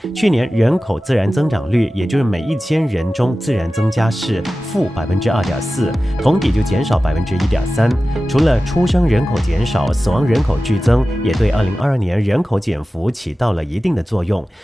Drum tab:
CP |--------|--------|--x---x-|--x---x-|
SD |--------|--------|--o---o-|--o---o-|
BD |--------|--------|--------|o-o-o-o-|

CP |--x---x-|--x---x-|
SD |--o---o-|--o---o-|
BD |o-o-o-o-|o-o-o-o-|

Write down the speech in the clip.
去年人口自然增长率，也就是每一千人中自然增加是负百分之二点四，同比就减少百分之一点三。除了出生人口减少，死亡人口剧增。也对2022年人口减幅起到了一定的作用。